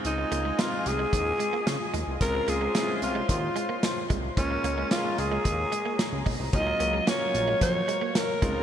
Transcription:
0.00 0.50 G#3 medium
0.00 0.50 C4 medium
0.00 0.50 D#4 medium
0.00 0.50 F4 medium
0.00 4.33 F4 medium
0.00 2.19 D#5 medium
0.00 2.19 G#5 medium
0.05 0.25 C#2 loud
0.05 0.62 D#4 medium
0.05 closed hi-hat medium
0.18 muted clean electric guitar stroke soft
0.32 0.52 C#2 loud
0.32 0.40 A#3 medium
0.32 closed hi-hat medium
0.45 0.54 G#3 medium
0.58 1.55 G#3 medium
0.58 0.67 A#3 medium
0.58 1.55 C4 medium
0.58 1.55 D#4 medium
0.58 1.55 F4 medium
0.58 0.89 F4 medium
0.58 snare loud
0.58 closed hi-hat medium
0.72 muted clean electric guitar stroke soft
0.86 1.06 C2 medium
0.86 1.95 G#4 loud
0.86 closed hi-hat medium
0.99 1.08 G#3 medium
1.13 1.33 D#2 medium
1.13 muted clean electric guitar stroke soft
1.13 kick medium
1.13 closed hi-hat medium
1.40 1.48 G#3 medium
1.40 closed hi-hat medium
1.53 1.62 A#3 medium
1.67 1.77 C#3 medium
1.67 snare loud
1.67 closed hi-hat medium
1.94 2.04 D#2 medium
1.94 2.02 G#3 medium
1.94 closed hi-hat medium
2.07 2.18 C2 medium
2.20 2.41 C#2 loud
2.20 2.69 G#3 medium
2.20 2.69 C4 medium
2.20 2.69 C#4 medium
2.20 2.69 F4 medium
2.20 2.51 A#4 loud
2.20 4.35 C5 medium
2.20 4.35 C6 medium
2.20 kick loud
2.20 closed hi-hat medium
2.34 muted clean electric guitar stroke soft
2.48 2.68 C#2 loud
2.48 2.56 A#3 medium
2.48 3.03 G#4 loud
2.48 closed hi-hat medium
2.61 2.70 G#3 medium
2.74 3.71 G#3 medium
2.74 2.83 A#3 medium
2.74 3.71 C4 medium
2.74 3.71 C#4 medium
2.74 2.82 E4 medium
2.74 snare loud
2.74 closed hi-hat medium
2.82 3.75 F4 medium
2.88 muted clean electric guitar stroke soft
3.02 3.22 C2 medium
3.02 3.28 F4 medium
3.02 closed hi-hat medium
3.15 3.24 G#3 medium
3.29 3.49 D#2 medium
3.29 4.07 F4 medium
3.29 muted clean electric guitar stroke soft
3.29 kick medium
3.29 closed hi-hat medium
3.56 3.64 G#3 medium
3.56 closed hi-hat medium
3.69 3.78 A#3 medium
3.83 snare loud
3.83 closed hi-hat medium
4.10 4.31 C2 medium
4.10 4.18 G#3 medium
4.10 kick medium
4.10 closed hi-hat medium
4.37 4.57 C#2 loud
4.37 4.85 G#3 medium
4.37 4.85 A#3 medium
4.37 4.85 C#4 medium
4.37 4.88 C#4 medium
4.37 4.86 F4 medium
4.37 6.51 G#4 medium
4.37 6.51 C#5 medium
4.37 8.38 A#5 medium
4.37 kick loud
4.37 closed hi-hat medium
4.51 muted clean electric guitar stroke soft
4.64 4.84 C#2 loud
4.64 4.73 A#3 medium
4.64 closed hi-hat medium
4.78 4.86 G#3 medium
4.90 5.87 G#3 medium
4.90 5.87 A#3 medium
4.90 5.00 A#3 medium
4.90 5.88 C#4 medium
4.90 5.20 F4 medium
4.90 5.88 F4 medium
4.90 snare loud
4.90 closed hi-hat medium
5.05 muted clean electric guitar stroke soft
5.18 5.39 C#2 medium
5.18 6.27 G#4 loud
5.18 closed hi-hat medium
5.32 5.40 G#3 medium
5.45 5.66 D#2 loud
5.45 muted clean electric guitar stroke soft
5.45 kick medium
5.45 closed hi-hat medium
5.72 5.81 G#3 medium
5.72 closed hi-hat medium
5.86 5.94 A#3 medium
5.99 snare loud
5.99 closed hi-hat medium
6.13 6.23 C#2 medium
6.26 6.37 B1 medium
6.26 6.35 G#3 medium
6.26 kick medium
6.26 open hi-hat medium
6.40 6.50 C2 medium
6.53 6.74 C#2 loud
6.53 7.01 F#3 medium
6.53 8.41 F#3 medium
6.53 7.01 A#3 medium
6.53 7.02 C#4 medium
6.53 6.60 D#4 medium
6.53 7.10 D#5 loud
6.53 8.41 F5 medium
6.53 kick loud
6.53 closed hi-hat medium
6.60 7.05 F4 medium
6.67 muted clean electric guitar stroke soft
6.80 7.01 C#2 loud
6.80 6.89 A#3 medium
6.80 closed hi-hat medium
6.93 7.02 G#3 medium
7.07 8.03 F#3 medium
7.07 7.16 A#3 medium
7.07 8.04 A#3 medium
7.07 8.04 C#4 medium
7.07 8.04 F4 medium
7.07 7.62 C#5 medium
7.07 snare loud
7.07 closed hi-hat medium
7.21 muted clean electric guitar stroke soft
7.34 7.55 A#1 medium
7.34 closed hi-hat medium
7.48 7.56 G#3 medium
7.61 7.82 F2 medium
7.61 8.18 C#5 loud
7.61 muted clean electric guitar stroke soft
7.61 kick medium
7.61 closed hi-hat medium
7.88 7.97 G#3 medium
7.88 closed hi-hat medium
8.01 8.10 A#3 medium
8.15 8.63 A#4 medium
8.15 snare loud
8.15 closed hi-hat medium
8.42 8.63 C#2 loud
8.42 8.63 G#3 medium
8.42 8.51 G#3 medium
8.42 8.63 C4 medium
8.42 8.63 D#4 medium
8.42 8.63 F4 medium
8.42 8.63 G#4 medium
8.42 8.63 F5 medium
8.42 8.63 D#6 medium
8.42 kick loud
8.42 closed hi-hat medium

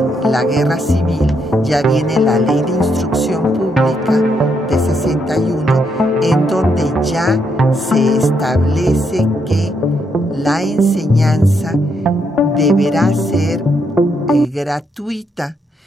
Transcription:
0.25 0.55 A3 medium
0.57 0.70 D3 medium
0.89 1.11 F2 medium
1.21 1.34 D2 medium
1.53 1.66 A2 medium
1.85 1.98 C3 loud
2.17 2.47 A3 medium
2.48 2.62 D3 medium
2.80 3.03 F2 medium
3.12 3.26 D2 medium
3.44 3.58 A2 medium
3.76 3.90 C3 loud
4.08 4.39 A3 medium
4.40 4.54 D3 medium
4.72 4.95 F2 medium
5.04 5.17 D2 medium
5.36 5.49 A2 medium
5.68 5.81 C3 loud
6.00 6.30 A3 medium
6.32 6.45 D3 medium
6.63 6.86 F2 medium
6.95 7.09 D2 medium
7.27 7.41 A2 medium
7.59 7.73 C3 loud
7.91 8.21 A3 medium
8.23 8.36 D3 medium
8.55 8.77 F2 medium
8.87 9.00 D2 medium
9.19 9.32 A2 medium
9.51 9.64 G2 medium
9.83 9.96 D3 medium
10.15 10.28 F3 loud
10.46 10.77 D4 medium
10.78 10.92 G3 medium
11.10 11.32 A#2 medium
11.42 11.56 G2 medium
11.74 11.87 D3 medium
12.06 12.19 F3 loud
12.38 12.68 D4 medium
12.70 12.83 G3 medium
13.02 13.24 A#2 medium
13.34 13.47 G2 medium
13.66 13.79 D3 medium
13.97 14.11 F3 loud
14.29 14.45 D4 medium

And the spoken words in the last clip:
la guerra civil, ya viene la ley de instrucción pública de 61, en donde ya se establece que la enseñanza deberá ser eh, gratuita.